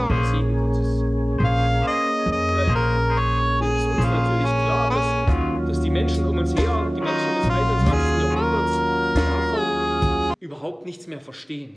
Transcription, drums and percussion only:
5.28 kick, closed hi-hat
6.14 closed hi-hat
6.57 snare, closed hi-hat
7.43 closed hi-hat
7.86 kick, closed hi-hat
8.73 closed hi-hat
9.16 snare, closed hi-hat
10.02 kick, closed hi-hat

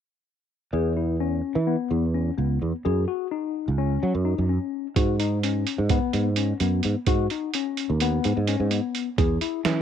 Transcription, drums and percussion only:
4.96 kick, closed hi-hat
5.20 closed hi-hat
5.43 closed hi-hat
5.67 closed hi-hat
5.89 kick, closed hi-hat
6.13 closed hi-hat
6.36 closed hi-hat
6.60 closed hi-hat
6.83 closed hi-hat
7.07 kick, closed hi-hat
7.30 closed hi-hat
7.54 closed hi-hat
7.77 closed hi-hat
8.00 closed hi-hat
8.24 closed hi-hat
8.47 closed hi-hat
8.71 closed hi-hat
8.95 closed hi-hat
9.18 kick, closed hi-hat
9.41 closed hi-hat
9.65 snare, closed hi-hat

